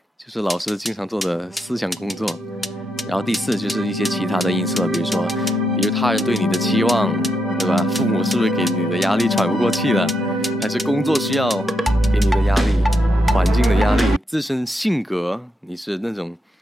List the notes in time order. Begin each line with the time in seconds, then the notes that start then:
0.50 G3 A3 C4 G4 B4, closed hi-hat
0.68 closed hi-hat
0.86 closed hi-hat
1.21 closed hi-hat
1.57 closed hi-hat
1.92 closed hi-hat
2.10 closed hi-hat
2.28 closed hi-hat
2.63 closed hi-hat
2.99 closed hi-hat
3.34 C5, closed hi-hat
3.52 closed hi-hat
3.70 closed hi-hat
4.05 closed hi-hat
4.41 closed hi-hat
4.76 closed hi-hat
4.94 closed hi-hat
5.12 closed hi-hat
5.30 closed hi-hat
5.47 closed hi-hat
5.83 closed hi-hat
6.18 B4, closed hi-hat
6.36 closed hi-hat
6.54 closed hi-hat
6.89 closed hi-hat
7.25 closed hi-hat
7.60 closed hi-hat
7.78 closed hi-hat
7.96 closed hi-hat
8.31 closed hi-hat
8.67 closed hi-hat
9.02 G4, closed hi-hat
9.20 closed hi-hat
9.38 closed hi-hat
9.73 closed hi-hat
10.09 closed hi-hat
10.44 closed hi-hat
10.62 closed hi-hat
10.80 closed hi-hat
11.15 closed hi-hat
11.33 closed hi-hat
11.51 closed hi-hat
11.68 cross-stick, closed hi-hat
11.79 cross-stick
11.86 A1 E3 A3 C4 E4 B4, closed hi-hat, riser, low woodblock
12.04 closed hi-hat
12.22 closed hi-hat
12.32 low woodblock
12.57 A1, snare, closed hi-hat
12.85 low woodblock
12.93 closed hi-hat
13.28 A1, closed hi-hat, low woodblock
13.46 closed hi-hat
13.64 closed hi-hat
13.81 low woodblock
13.99 A1, snare, closed hi-hat